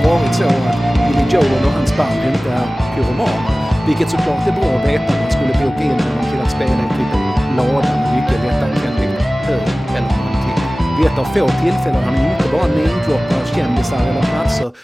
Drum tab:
CC |--------|x-------|--------|--------|
RD |xxxxxxxx|--------|--------|--------|
HH |--------|-xxxxxxx|xxxxxxxx|xxxxxxxx|
SD |--o---o-|--o---o-|--o---o-|--o---o-|
BD |o---oo-o|o---oo-o|o---oo-o|o---oo-o|

CC |--------|--------|--------|--------|
RD |--------|--------|--------|--------|
HH |xxxxxxxx|xxxxxxxx|xxxxxxxx|xxxxxxxx|
SD |--o---o-|--o---o-|--o---o-|--o---o-|
BD |o---oo-o|o---oo-o|o---oo-o|o---oo-o|